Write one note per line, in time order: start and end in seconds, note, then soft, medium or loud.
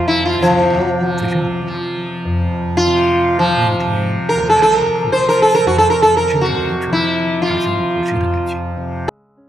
0.00 2.25 F2 medium
0.00 0.38 C3 medium
0.00 1.01 F3 medium
0.08 0.25 E4 medium
0.25 0.42 F4 medium
0.38 2.86 C3 soft
0.42 1.47 F3 medium
1.01 1.62 F3 medium
1.62 3.48 F3 medium
2.25 5.65 F2 medium
2.77 3.39 F4 loud
2.86 3.80 C3 medium
3.39 3.67 F3 medium
3.48 4.42 F3 medium
3.80 6.28 C3 medium
4.29 4.49 A#4 medium
4.42 5.04 F3 medium
4.49 4.62 A4 medium
4.62 4.75 A4 medium
4.75 5.12 A#4 medium
5.04 6.90 F3 medium
5.12 5.28 C5 medium
5.29 5.42 A#4 medium
5.42 5.54 A4 medium
5.55 5.67 A#4 medium
5.65 8.14 F2 soft
5.65 5.78 F#4 medium
5.78 5.90 A4 medium
5.90 6.02 A#4 medium
6.02 6.16 A4 medium
6.17 6.43 A#4 medium
6.28 8.76 C3 medium
6.41 6.92 F#4 medium
6.90 7.51 F3 medium
6.90 7.41 E4 medium
7.42 8.53 F4 medium
7.51 9.09 F3 medium
8.15 9.09 F2 medium
8.77 9.09 C3 soft